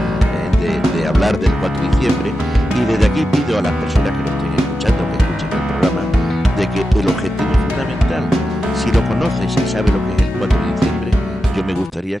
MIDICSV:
0, 0, Header, 1, 4, 480
1, 0, Start_track
1, 0, Tempo, 623701
1, 1127, Time_signature, 4, 2, 24, 8
1, 9159, End_track
2, 0, Start_track
2, 0, Title_t, "Clean electric guitar"
2, 0, Program_c, 0, 27
2, 0, Note_on_c, 0, 47, 80
2, 0, Note_on_c, 0, 54, 58
2, 0, Note_on_c, 0, 57, 69
2, 0, Note_on_c, 0, 63, 62
2, 169, Note_off_c, 0, 63, 0
2, 172, Note_on_c, 0, 63, 71
2, 399, Note_off_c, 0, 57, 0
2, 408, Note_on_c, 0, 57, 64
2, 640, Note_off_c, 0, 54, 0
2, 649, Note_on_c, 0, 54, 65
2, 878, Note_off_c, 0, 57, 0
2, 887, Note_on_c, 0, 57, 58
2, 1121, Note_off_c, 0, 47, 0
2, 1124, Note_on_c, 0, 49, 83
2, 1128, Note_off_c, 0, 63, 0
2, 1131, Note_on_c, 0, 63, 67
2, 1175, Note_off_c, 0, 57, 0
2, 1176, Note_off_c, 0, 54, 0
2, 1369, Note_on_c, 0, 52, 60
2, 1606, Note_on_c, 0, 59, 65
2, 1847, Note_off_c, 0, 52, 0
2, 2081, Note_off_c, 0, 63, 0
2, 2084, Note_on_c, 0, 63, 78
2, 2319, Note_off_c, 0, 59, 0
2, 2322, Note_on_c, 0, 59, 63
2, 2799, Note_off_c, 0, 59, 0
2, 2802, Note_on_c, 0, 59, 69
2, 3037, Note_off_c, 0, 49, 0
2, 3047, Note_on_c, 0, 49, 83
2, 3048, Note_off_c, 0, 63, 0
2, 3051, Note_on_c, 0, 63, 75
2, 3286, Note_on_c, 0, 52, 68
2, 3526, Note_off_c, 0, 59, 0
2, 3529, Note_on_c, 0, 59, 69
2, 3756, Note_off_c, 0, 52, 0
2, 3765, Note_on_c, 0, 52, 59
2, 4000, Note_off_c, 0, 63, 0
2, 4003, Note_on_c, 0, 63, 75
2, 4244, Note_off_c, 0, 59, 0
2, 4247, Note_on_c, 0, 59, 60
2, 4477, Note_off_c, 0, 52, 0
2, 4486, Note_on_c, 0, 52, 70
2, 4723, Note_off_c, 0, 59, 0
2, 4726, Note_on_c, 0, 57, 66
2, 4848, Note_off_c, 0, 57, 0
2, 4848, Note_on_c, 0, 59, 58
2, 4963, Note_off_c, 0, 49, 0
2, 4966, Note_on_c, 0, 47, 86
2, 4970, Note_off_c, 0, 63, 0
2, 4973, Note_on_c, 0, 63, 68
2, 5013, Note_off_c, 0, 52, 0
2, 5014, Note_off_c, 0, 59, 0
2, 5206, Note_on_c, 0, 54, 64
2, 5447, Note_on_c, 0, 57, 73
2, 5676, Note_off_c, 0, 54, 0
2, 5685, Note_on_c, 0, 54, 60
2, 5923, Note_off_c, 0, 63, 0
2, 5926, Note_on_c, 0, 63, 72
2, 6154, Note_off_c, 0, 57, 0
2, 6163, Note_on_c, 0, 57, 60
2, 6394, Note_off_c, 0, 54, 0
2, 6403, Note_on_c, 0, 54, 70
2, 6635, Note_off_c, 0, 57, 0
2, 6644, Note_on_c, 0, 57, 64
2, 6871, Note_off_c, 0, 47, 0
2, 6880, Note_on_c, 0, 47, 81
2, 6883, Note_off_c, 0, 63, 0
2, 6886, Note_on_c, 0, 63, 73
2, 7113, Note_off_c, 0, 54, 0
2, 7122, Note_on_c, 0, 54, 60
2, 7357, Note_off_c, 0, 57, 0
2, 7366, Note_on_c, 0, 57, 63
2, 7595, Note_off_c, 0, 54, 0
2, 7605, Note_on_c, 0, 54, 57
2, 7841, Note_off_c, 0, 63, 0
2, 7844, Note_on_c, 0, 63, 64
2, 8075, Note_off_c, 0, 57, 0
2, 8084, Note_on_c, 0, 57, 61
2, 8315, Note_off_c, 0, 54, 0
2, 8325, Note_on_c, 0, 54, 64
2, 8552, Note_off_c, 0, 57, 0
2, 8562, Note_on_c, 0, 57, 58
2, 8804, Note_off_c, 0, 47, 0
2, 8852, Note_off_c, 0, 57, 0
2, 8853, Note_off_c, 0, 54, 0
2, 9045, Note_on_c, 0, 52, 53
2, 9068, Note_off_c, 0, 63, 0
2, 9159, Note_off_c, 0, 52, 0
2, 9159, End_track
3, 0, Start_track
3, 0, Title_t, "Grand piano"
3, 0, Program_c, 1, 0
3, 0, Note_on_c, 1, 33, 98
3, 118, Note_off_c, 1, 33, 0
3, 165, Note_on_c, 1, 30, 103
3, 358, Note_off_c, 1, 30, 0
3, 410, Note_on_c, 1, 35, 28
3, 458, Note_off_c, 1, 35, 0
3, 522, Note_on_c, 1, 35, 97
3, 620, Note_off_c, 1, 35, 0
3, 645, Note_on_c, 1, 33, 89
3, 838, Note_off_c, 1, 33, 0
3, 885, Note_on_c, 1, 36, 89
3, 982, Note_off_c, 1, 36, 0
3, 1125, Note_on_c, 1, 37, 96
3, 1814, Note_off_c, 1, 37, 0
3, 1841, Note_on_c, 1, 39, 97
3, 2035, Note_off_c, 1, 39, 0
3, 2081, Note_on_c, 1, 35, 97
3, 2323, Note_off_c, 1, 35, 0
3, 2328, Note_on_c, 1, 42, 99
3, 2519, Note_off_c, 1, 42, 0
3, 2567, Note_on_c, 1, 40, 93
3, 2758, Note_off_c, 1, 40, 0
3, 2805, Note_on_c, 1, 39, 97
3, 2997, Note_off_c, 1, 39, 0
3, 3043, Note_on_c, 1, 37, 91
3, 3732, Note_off_c, 1, 37, 0
3, 3759, Note_on_c, 1, 35, 106
3, 3953, Note_off_c, 1, 35, 0
3, 3998, Note_on_c, 1, 32, 92
3, 4192, Note_off_c, 1, 32, 0
3, 4245, Note_on_c, 1, 37, 101
3, 4436, Note_off_c, 1, 37, 0
3, 4485, Note_on_c, 1, 35, 91
3, 4677, Note_off_c, 1, 35, 0
3, 4724, Note_on_c, 1, 40, 94
3, 4916, Note_off_c, 1, 40, 0
3, 4964, Note_on_c, 1, 35, 96
3, 5684, Note_off_c, 1, 35, 0
3, 5684, Note_on_c, 1, 37, 101
3, 5876, Note_off_c, 1, 37, 0
3, 5921, Note_on_c, 1, 33, 83
3, 6162, Note_off_c, 1, 33, 0
3, 6167, Note_on_c, 1, 40, 91
3, 6358, Note_off_c, 1, 40, 0
3, 6404, Note_on_c, 1, 39, 80
3, 6596, Note_off_c, 1, 39, 0
3, 6638, Note_on_c, 1, 37, 96
3, 6832, Note_off_c, 1, 37, 0
3, 6882, Note_on_c, 1, 35, 109
3, 7572, Note_off_c, 1, 35, 0
3, 7597, Note_on_c, 1, 35, 100
3, 7792, Note_off_c, 1, 35, 0
3, 7960, Note_on_c, 1, 47, 84
3, 8057, Note_off_c, 1, 47, 0
3, 8084, Note_on_c, 1, 37, 89
3, 8180, Note_off_c, 1, 37, 0
3, 8203, Note_on_c, 1, 35, 77
3, 8300, Note_off_c, 1, 35, 0
3, 8324, Note_on_c, 1, 39, 98
3, 8420, Note_off_c, 1, 39, 0
3, 8561, Note_on_c, 1, 36, 77
3, 8755, Note_off_c, 1, 36, 0
3, 8804, Note_on_c, 1, 37, 77
3, 8997, Note_off_c, 1, 37, 0
3, 9159, End_track
4, 0, Start_track
4, 0, Title_t, "Drums"
4, 164, Note_on_c, 9, 36, 106
4, 169, Note_on_c, 9, 51, 80
4, 241, Note_off_c, 9, 36, 0
4, 246, Note_off_c, 9, 51, 0
4, 409, Note_on_c, 9, 51, 54
4, 410, Note_on_c, 9, 36, 88
4, 486, Note_off_c, 9, 51, 0
4, 487, Note_off_c, 9, 36, 0
4, 647, Note_on_c, 9, 38, 120
4, 649, Note_on_c, 9, 51, 69
4, 724, Note_off_c, 9, 38, 0
4, 726, Note_off_c, 9, 51, 0
4, 884, Note_on_c, 9, 36, 85
4, 885, Note_on_c, 9, 51, 55
4, 961, Note_off_c, 9, 36, 0
4, 962, Note_off_c, 9, 51, 0
4, 1126, Note_on_c, 9, 36, 118
4, 1127, Note_on_c, 9, 51, 71
4, 1203, Note_off_c, 9, 36, 0
4, 1204, Note_off_c, 9, 51, 0
4, 1365, Note_on_c, 9, 51, 57
4, 1442, Note_off_c, 9, 51, 0
4, 1484, Note_on_c, 9, 36, 97
4, 1561, Note_off_c, 9, 36, 0
4, 1610, Note_on_c, 9, 38, 106
4, 1611, Note_on_c, 9, 51, 93
4, 1687, Note_off_c, 9, 38, 0
4, 1688, Note_off_c, 9, 51, 0
4, 1847, Note_on_c, 9, 51, 68
4, 1924, Note_off_c, 9, 51, 0
4, 1964, Note_on_c, 9, 36, 79
4, 2041, Note_off_c, 9, 36, 0
4, 2086, Note_on_c, 9, 51, 83
4, 2163, Note_off_c, 9, 51, 0
4, 2323, Note_on_c, 9, 51, 57
4, 2327, Note_on_c, 9, 36, 90
4, 2400, Note_off_c, 9, 51, 0
4, 2404, Note_off_c, 9, 36, 0
4, 2564, Note_on_c, 9, 38, 127
4, 2566, Note_on_c, 9, 51, 67
4, 2641, Note_off_c, 9, 38, 0
4, 2643, Note_off_c, 9, 51, 0
4, 2694, Note_on_c, 9, 38, 34
4, 2771, Note_off_c, 9, 38, 0
4, 2804, Note_on_c, 9, 51, 61
4, 2881, Note_off_c, 9, 51, 0
4, 3044, Note_on_c, 9, 36, 106
4, 3045, Note_on_c, 9, 51, 69
4, 3121, Note_off_c, 9, 36, 0
4, 3122, Note_off_c, 9, 51, 0
4, 3285, Note_on_c, 9, 51, 58
4, 3362, Note_off_c, 9, 51, 0
4, 3526, Note_on_c, 9, 38, 107
4, 3527, Note_on_c, 9, 51, 80
4, 3603, Note_off_c, 9, 38, 0
4, 3604, Note_off_c, 9, 51, 0
4, 3759, Note_on_c, 9, 36, 87
4, 3765, Note_on_c, 9, 51, 70
4, 3836, Note_off_c, 9, 36, 0
4, 3842, Note_off_c, 9, 51, 0
4, 3999, Note_on_c, 9, 36, 106
4, 4001, Note_on_c, 9, 51, 84
4, 4076, Note_off_c, 9, 36, 0
4, 4077, Note_off_c, 9, 51, 0
4, 4243, Note_on_c, 9, 51, 60
4, 4320, Note_off_c, 9, 51, 0
4, 4486, Note_on_c, 9, 38, 118
4, 4488, Note_on_c, 9, 51, 68
4, 4563, Note_off_c, 9, 38, 0
4, 4565, Note_off_c, 9, 51, 0
4, 4611, Note_on_c, 9, 38, 36
4, 4688, Note_off_c, 9, 38, 0
4, 4722, Note_on_c, 9, 36, 77
4, 4722, Note_on_c, 9, 51, 55
4, 4799, Note_off_c, 9, 36, 0
4, 4799, Note_off_c, 9, 51, 0
4, 4964, Note_on_c, 9, 36, 102
4, 4965, Note_on_c, 9, 51, 72
4, 5041, Note_off_c, 9, 36, 0
4, 5042, Note_off_c, 9, 51, 0
4, 5204, Note_on_c, 9, 51, 58
4, 5281, Note_off_c, 9, 51, 0
4, 5323, Note_on_c, 9, 36, 108
4, 5400, Note_off_c, 9, 36, 0
4, 5449, Note_on_c, 9, 38, 105
4, 5450, Note_on_c, 9, 51, 91
4, 5526, Note_off_c, 9, 38, 0
4, 5527, Note_off_c, 9, 51, 0
4, 5685, Note_on_c, 9, 51, 65
4, 5762, Note_off_c, 9, 51, 0
4, 5803, Note_on_c, 9, 36, 88
4, 5880, Note_off_c, 9, 36, 0
4, 5924, Note_on_c, 9, 51, 84
4, 6001, Note_off_c, 9, 51, 0
4, 6164, Note_on_c, 9, 51, 54
4, 6166, Note_on_c, 9, 36, 101
4, 6241, Note_off_c, 9, 51, 0
4, 6243, Note_off_c, 9, 36, 0
4, 6403, Note_on_c, 9, 38, 110
4, 6405, Note_on_c, 9, 51, 69
4, 6480, Note_off_c, 9, 38, 0
4, 6482, Note_off_c, 9, 51, 0
4, 6531, Note_on_c, 9, 38, 35
4, 6608, Note_off_c, 9, 38, 0
4, 6640, Note_on_c, 9, 46, 52
4, 6640, Note_on_c, 9, 51, 57
4, 6717, Note_off_c, 9, 46, 0
4, 6717, Note_off_c, 9, 51, 0
4, 6879, Note_on_c, 9, 44, 59
4, 6879, Note_on_c, 9, 51, 73
4, 6881, Note_on_c, 9, 36, 101
4, 6956, Note_off_c, 9, 44, 0
4, 6956, Note_off_c, 9, 51, 0
4, 6958, Note_off_c, 9, 36, 0
4, 7122, Note_on_c, 9, 51, 55
4, 7199, Note_off_c, 9, 51, 0
4, 7366, Note_on_c, 9, 38, 100
4, 7367, Note_on_c, 9, 51, 86
4, 7443, Note_off_c, 9, 38, 0
4, 7444, Note_off_c, 9, 51, 0
4, 7597, Note_on_c, 9, 36, 94
4, 7602, Note_on_c, 9, 51, 69
4, 7674, Note_off_c, 9, 36, 0
4, 7679, Note_off_c, 9, 51, 0
4, 7838, Note_on_c, 9, 36, 102
4, 7840, Note_on_c, 9, 51, 84
4, 7915, Note_off_c, 9, 36, 0
4, 7917, Note_off_c, 9, 51, 0
4, 8083, Note_on_c, 9, 51, 59
4, 8086, Note_on_c, 9, 36, 94
4, 8160, Note_off_c, 9, 51, 0
4, 8163, Note_off_c, 9, 36, 0
4, 8326, Note_on_c, 9, 38, 126
4, 8328, Note_on_c, 9, 51, 66
4, 8403, Note_off_c, 9, 38, 0
4, 8405, Note_off_c, 9, 51, 0
4, 8562, Note_on_c, 9, 36, 85
4, 8563, Note_on_c, 9, 51, 60
4, 8639, Note_off_c, 9, 36, 0
4, 8640, Note_off_c, 9, 51, 0
4, 8805, Note_on_c, 9, 36, 99
4, 8808, Note_on_c, 9, 42, 73
4, 8882, Note_off_c, 9, 36, 0
4, 8885, Note_off_c, 9, 42, 0
4, 9048, Note_on_c, 9, 42, 52
4, 9125, Note_off_c, 9, 42, 0
4, 9159, End_track
0, 0, End_of_file